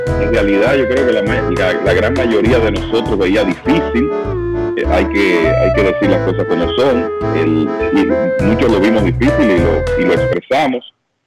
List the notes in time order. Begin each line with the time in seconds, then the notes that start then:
Already playing: B4
0.05 E1 G#3 B3 E4, cajon bass
0.22 cajon slap
0.37 cajon slap
0.51 G#3 B3 E4
0.67 E2 C5, cajon bass
0.95 G#3 B3 E4 B4, cajon slap
1.12 cajon slap
1.25 A1 A3 C4 E4 A4, cajon bass, cajon slap
1.41 G#4
1.57 cajon slap
1.70 A3 C4 E4
1.86 F1 A4, cajon bass
2.02 cajon slap
2.15 A3 C4 E4 F4, cajon slap
2.31 cajon slap
2.44 E1 G#3 B3 E4, cajon bass
2.76 cajon slap
2.89 G#3 B3 D4
3.05 A1, cajon bass, cajon slap
3.35 G#3 B3 E4, cajon slap
3.51 cajon slap
3.65 D2 F#3 A3 D4 A4
3.95 G#4
4.10 F#3 A3 D4
4.23 A1 F4
4.53 F#3 A3 D4
4.75 F4
4.83 D2 F#3 A3 D4 E4
5.28 F#3 A3 D4
5.43 B1 E5
5.74 F#3 A3 D4 D5
6.02 A1 A3 C4 E4 C5
6.18 B4
6.31 A4
6.47 A3 C4 E4
6.61 E2 G#4
6.92 A3 C4 E4 A4
7.07 G#4
7.21 A1 A3 C4 E4
7.65 A3 C4 E4
7.79 E2 A4
8.08 A3 C4 E4 C5
8.39 E1 G#3 B3 E4 B4, cajon bass
8.55 C5, cajon slap
8.62 B4
8.69 C5, cajon slap
8.82 G#3 B3 E4
8.98 B1, cajon bass
9.14 cajon slap
9.26 G#3 B3 E4 D5, cajon slap
9.43 cajon slap
9.56 E1 G#3 B3 D4 C5, cajon bass
9.87 B4, cajon slap
10.01 G#3 B3 E4
10.17 B1 C5, cajon bass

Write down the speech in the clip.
en realidad yo creo que la, la- gran mayoría de nosotros veía difícil. Eh, hay, que, hay que decir las cosas como son. El- y muchos lo vimos difícil y lo, y lo expresamos.